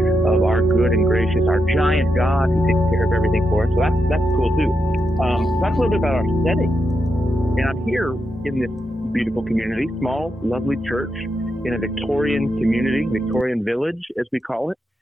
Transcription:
0, 0, Header, 1, 4, 480
1, 0, Start_track
1, 0, Tempo, 500000
1, 12871, End_track
2, 0, Start_track
2, 0, Title_t, "Synth texture"
2, 0, Program_c, 0, 99
2, 7404, Note_on_c, 0, 72, 78
2, 12871, Note_off_c, 0, 72, 0
2, 12871, End_track
3, 0, Start_track
3, 0, Title_t, "Ambient pad"
3, 0, Program_c, 1, 92
3, 0, Note_on_c, 1, 66, 62
3, 0, Note_on_c, 1, 73, 79
3, 0, Note_on_c, 1, 81, 87
3, 7409, Note_off_c, 1, 73, 0
3, 7412, Note_off_c, 1, 66, 0
3, 7413, Note_on_c, 1, 57, 68
3, 8182, Note_on_c, 1, 64, 61
3, 10027, Note_on_c, 1, 69, 66
3, 10823, Note_off_c, 1, 81, 0
3, 12871, Note_off_c, 1, 57, 0
3, 12871, Note_off_c, 1, 64, 0
3, 12871, Note_off_c, 1, 69, 0
3, 12871, End_track
4, 0, Start_track
4, 0, Title_t, "Synth drone"
4, 0, Program_c, 2, 95
4, 0, Note_on_c, 2, 33, 62
4, 0, Note_on_c, 2, 40, 68
4, 7408, Note_off_c, 2, 33, 0
4, 7410, Note_off_c, 2, 40, 0
4, 7419, Note_on_c, 2, 33, 70
4, 7422, Note_on_c, 2, 40, 66
4, 12871, Note_off_c, 2, 33, 0
4, 12871, Note_off_c, 2, 40, 0
4, 12871, End_track
0, 0, End_of_file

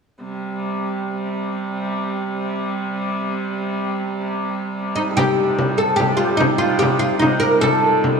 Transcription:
0, 0, Header, 1, 5, 480
1, 0, Start_track
1, 0, Tempo, 410397
1, 276, Time_signature, 3, 2, 24, 8
1, 9588, End_track
2, 0, Start_track
2, 0, Title_t, "Hammered dulcimer"
2, 0, Program_c, 0, 15
2, 5808, Note_on_c, 0, 63, 59
2, 5973, Note_on_c, 0, 69, 55
2, 6043, Note_on_c, 0, 67, 66
2, 6532, Note_off_c, 0, 67, 0
2, 6537, Note_on_c, 0, 67, 58
2, 6747, Note_off_c, 0, 69, 0
2, 6751, Note_on_c, 0, 69, 70
2, 6997, Note_off_c, 0, 67, 0
2, 7001, Note_on_c, 0, 67, 72
2, 7154, Note_off_c, 0, 67, 0
2, 7159, Note_on_c, 0, 67, 63
2, 7310, Note_off_c, 0, 67, 0
2, 7314, Note_on_c, 0, 67, 73
2, 7482, Note_off_c, 0, 63, 0
2, 7487, Note_on_c, 0, 63, 75
2, 7725, Note_on_c, 0, 65, 78
2, 7969, Note_off_c, 0, 67, 0
2, 7974, Note_on_c, 0, 67, 66
2, 8443, Note_off_c, 0, 63, 0
2, 8447, Note_on_c, 0, 63, 76
2, 8694, Note_on_c, 0, 70, 79
2, 8764, Note_off_c, 0, 69, 0
2, 8927, Note_on_c, 0, 69, 79
2, 8997, Note_off_c, 0, 70, 0
2, 9588, Note_off_c, 0, 63, 0
2, 9588, Note_off_c, 0, 65, 0
2, 9588, Note_off_c, 0, 67, 0
2, 9588, Note_off_c, 0, 69, 0
2, 9588, End_track
3, 0, Start_track
3, 0, Title_t, "Oud"
3, 0, Program_c, 1, 24
3, 5796, Note_on_c, 1, 63, 71
3, 5862, Note_off_c, 1, 63, 0
3, 6044, Note_on_c, 1, 67, 92
3, 6715, Note_off_c, 1, 67, 0
3, 6759, Note_on_c, 1, 69, 71
3, 6967, Note_off_c, 1, 69, 0
3, 6972, Note_on_c, 1, 67, 91
3, 7208, Note_off_c, 1, 67, 0
3, 7213, Note_on_c, 1, 65, 78
3, 7449, Note_off_c, 1, 65, 0
3, 7452, Note_on_c, 1, 63, 86
3, 7520, Note_off_c, 1, 63, 0
3, 7700, Note_on_c, 1, 65, 83
3, 7932, Note_off_c, 1, 65, 0
3, 7940, Note_on_c, 1, 67, 88
3, 8007, Note_off_c, 1, 67, 0
3, 8179, Note_on_c, 1, 65, 76
3, 8411, Note_off_c, 1, 65, 0
3, 8414, Note_on_c, 1, 63, 83
3, 8649, Note_off_c, 1, 63, 0
3, 8651, Note_on_c, 1, 70, 93
3, 8900, Note_off_c, 1, 70, 0
3, 8904, Note_on_c, 1, 69, 101
3, 9588, Note_off_c, 1, 69, 0
3, 9588, End_track
4, 0, Start_track
4, 0, Title_t, "Hurdy-gurdy"
4, 0, Program_c, 2, 110
4, 271, Note_on_c, 2, 55, 57
4, 272, Note_on_c, 2, 48, 60
4, 6033, Note_off_c, 2, 48, 0
4, 6033, Note_on_c, 2, 48, 59
4, 6038, Note_off_c, 2, 55, 0
4, 6038, Note_on_c, 2, 55, 60
4, 9588, Note_off_c, 2, 48, 0
4, 9588, Note_off_c, 2, 55, 0
4, 9588, End_track
5, 0, Start_track
5, 0, Title_t, "Frame drum"
5, 6052, Note_on_c, 9, 64, 78
5, 6169, Note_off_c, 9, 64, 0
5, 6532, Note_on_c, 9, 64, 71
5, 6649, Note_off_c, 9, 64, 0
5, 7014, Note_on_c, 9, 64, 77
5, 7131, Note_off_c, 9, 64, 0
5, 7491, Note_on_c, 9, 64, 85
5, 7608, Note_off_c, 9, 64, 0
5, 7978, Note_on_c, 9, 64, 73
5, 8095, Note_off_c, 9, 64, 0
5, 8441, Note_on_c, 9, 64, 77
5, 8558, Note_off_c, 9, 64, 0
5, 8925, Note_on_c, 9, 64, 74
5, 9042, Note_off_c, 9, 64, 0
5, 9403, Note_on_c, 9, 64, 72
5, 9520, Note_off_c, 9, 64, 0
5, 9588, End_track
0, 0, End_of_file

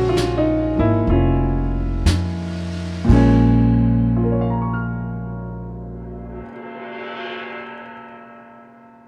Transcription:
0, 0, Header, 1, 5, 480
1, 0, Start_track
1, 0, Key_signature, -5, "minor"
1, 0, Tempo, 917431
1, 567, Tempo, 975610
1, 1047, Tempo, 1060071
1, 1517, Time_signature, 4, 2, 24, 8
1, 4223, End_track
2, 0, Start_track
2, 0, Title_t, "Grand piano"
2, 0, Program_c, 0, 0
2, 0, Control_c, 0, 64, 127
2, 0, Note_on_c, 0, 49, 48
2, 0, Note_on_c, 0, 53, 44
2, 0, Note_on_c, 0, 56, 42
2, 0, Note_on_c, 0, 61, 62
2, 0, Note_on_c, 0, 66, 78
2, 0, Note_on_c, 0, 68, 85
2, 0, Note_on_c, 0, 69, 87
2, 0, Note_on_c, 0, 70, 86
2, 0, Note_on_c, 0, 72, 55
2, 0, Note_on_c, 0, 73, 84
2, 48, Note_on_c, 0, 65, 75
2, 197, Note_on_c, 0, 63, 79
2, 203, Note_off_c, 0, 65, 0
2, 388, Note_off_c, 0, 53, 0
2, 396, Note_on_c, 0, 53, 39
2, 413, Note_on_c, 0, 58, 45
2, 416, Note_on_c, 0, 64, 76
2, 422, Note_off_c, 0, 63, 0
2, 556, Note_off_c, 0, 61, 0
2, 572, Note_off_c, 0, 64, 0
2, 575, Note_on_c, 0, 65, 66
2, 588, Note_on_c, 0, 61, 52
2, 1353, Note_off_c, 0, 65, 0
2, 1494, Note_on_c, 0, 46, 57
2, 1499, Note_off_c, 0, 53, 0
2, 1505, Note_on_c, 0, 53, 53
2, 1506, Note_off_c, 0, 49, 0
2, 1509, Note_off_c, 0, 61, 0
2, 1512, Note_off_c, 0, 56, 0
2, 1519, Note_on_c, 0, 56, 53
2, 1521, Note_off_c, 0, 58, 0
2, 1523, Control_c, 0, 64, 0
2, 1524, Note_off_c, 0, 70, 0
2, 1524, Note_off_c, 0, 73, 0
2, 1527, Note_off_c, 0, 66, 0
2, 1527, Note_off_c, 0, 68, 0
2, 1527, Note_off_c, 0, 69, 0
2, 1529, Note_off_c, 0, 72, 0
2, 1529, Note_on_c, 0, 61, 70
2, 1533, Note_on_c, 0, 58, 55
2, 1538, Note_off_c, 0, 61, 0
2, 1545, Note_on_c, 0, 61, 67
2, 1612, Control_c, 0, 64, 127
2, 2000, Note_on_c, 0, 65, 38
2, 2032, Note_on_c, 0, 70, 38
2, 2070, Note_on_c, 0, 73, 37
2, 2113, Note_on_c, 0, 77, 38
2, 2154, Note_on_c, 0, 82, 35
2, 2205, Note_on_c, 0, 85, 34
2, 2258, Note_on_c, 0, 89, 33
2, 3009, Note_off_c, 0, 46, 0
2, 3021, Note_off_c, 0, 53, 0
2, 3035, Note_off_c, 0, 56, 0
2, 3049, Note_off_c, 0, 58, 0
2, 3061, Note_off_c, 0, 61, 0
2, 3498, Note_off_c, 0, 65, 0
2, 3530, Note_off_c, 0, 70, 0
2, 3567, Note_off_c, 0, 73, 0
2, 3610, Note_off_c, 0, 77, 0
2, 3651, Note_off_c, 0, 82, 0
2, 3703, Note_off_c, 0, 85, 0
2, 3756, Note_off_c, 0, 89, 0
2, 4223, End_track
3, 0, Start_track
3, 0, Title_t, "Upright bass"
3, 0, Program_c, 1, 32
3, 0, Note_on_c, 1, 34, 69
3, 389, Note_off_c, 1, 34, 0
3, 413, Note_on_c, 1, 32, 60
3, 556, Note_off_c, 1, 32, 0
3, 561, Note_on_c, 1, 29, 72
3, 1025, Note_off_c, 1, 29, 0
3, 1044, Note_on_c, 1, 41, 60
3, 1497, Note_off_c, 1, 41, 0
3, 1514, Note_on_c, 1, 34, 75
3, 3012, Note_off_c, 1, 34, 0
3, 4223, End_track
4, 0, Start_track
4, 0, Title_t, "Cymbal swell"
4, 1851, Note_on_c, 9, 59, 41
4, 3352, Note_off_c, 9, 59, 0
4, 4223, End_track
5, 0, Start_track
5, 0, Title_t, "Drums"
5, 88, Note_on_c, 9, 38, 43
5, 88, Note_on_c, 9, 44, 59
5, 140, Note_off_c, 9, 38, 0
5, 140, Note_off_c, 9, 44, 0
5, 568, Note_on_c, 9, 25, 40
5, 1048, Note_on_c, 9, 38, 45
5, 1048, Note_on_c, 9, 44, 61
5, 1093, Note_off_c, 9, 38, 0
5, 1093, Note_off_c, 9, 44, 0
5, 1514, Note_on_c, 9, 36, 51
5, 1514, Note_on_c, 9, 49, 55
5, 1559, Note_off_c, 9, 36, 0
5, 1559, Note_off_c, 9, 49, 0
5, 1910, Note_off_c, 9, 25, 0
5, 4223, End_track
0, 0, End_of_file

